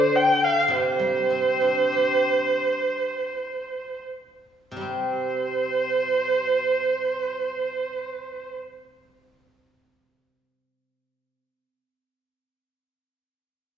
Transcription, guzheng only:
0.00 1.30 D3 soft
0.68 2.57 C3 medium
0.99 2.24 G3 soft
1.30 2.58 C4 soft
1.61 2.92 D4 soft
1.92 3.27 G4 soft
4.72 11.35 C3 soft
4.76 10.83 G3 soft
4.81 9.91 C4 soft

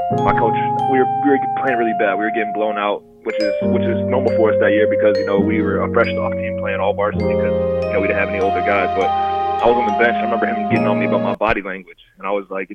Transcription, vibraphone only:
0.00 0.15 F5 medium
0.18 0.76 G#5 medium
0.79 1.65 G5 medium
1.67 2.75 F5 medium
3.30 3.37 C5 medium
3.40 4.28 D5 medium
4.28 5.16 C5 medium
5.15 5.97 A#4 medium
6.04 6.87 C#5 medium
7.20 7.79 C5 medium
7.82 8.40 D#5 medium
8.41 8.99 F5 medium
9.01 9.58 G5 medium
9.59 9.86 G#5 medium
9.89 10.76 F5 medium
10.76 11.35 D#5 medium

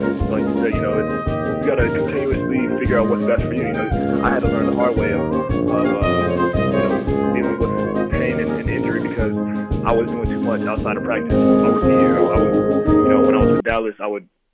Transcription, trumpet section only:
0.02 0.10 A#4 medium
0.19 0.31 F4 medium
0.46 0.50 G#4 medium
0.55 0.63 A#4 medium
0.72 2.27 D#5 medium
2.85 3.17 C5 medium
3.20 3.37 C#5 medium
3.38 3.50 D#5 medium
3.64 3.72 F5 medium
3.74 3.89 G5 medium
3.91 4.17 F5 medium
4.18 4.25 D#5 medium
4.26 4.34 C#5 medium
4.44 4.60 F5 medium
4.61 4.69 D#5 medium
4.78 4.86 F5 medium
4.96 5.29 A#4 medium
5.31 5.49 C5 medium
5.49 5.61 C#5 medium
5.77 5.81 D#5 medium
5.85 5.92 F5 loud
6.02 6.26 D#5 loud
6.29 6.37 C#5 medium
6.37 6.53 C5 medium
6.54 6.70 D#5 medium
6.71 6.88 C#5 medium
6.88 6.97 G4 medium
7.06 7.39 G#4 medium
7.41 7.58 A#4 medium
7.59 7.86 C5 medium
7.86 7.94 C#5 medium
7.95 8.03 D#5 medium
8.12 8.24 C#5 medium
8.41 8.48 C#5 medium
8.48 8.56 G#4 medium
8.65 8.90 A#4 medium
8.92 9.00 C5 medium
9.01 9.18 A#4 medium
9.18 11.12 G#4 medium
11.46 11.52 D#5 medium
11.64 11.71 D#5 medium
11.99 12.05 D#5 medium
12.17 12.23 D#5 medium
12.52 12.58 D#5 medium
12.70 12.76 D#5 medium
13.05 13.11 D#5 medium
13.22 13.28 D#5 medium
13.56 13.60 D#5 medium

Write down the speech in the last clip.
so like you said, you know it's you got to continuously figure out what's best for you. You know I had to learn the hard way of of um, you know dealing with pain and, and injury because I was doing too much outside of practice my rookie year. I, I would you know, when I was with Dallas, I would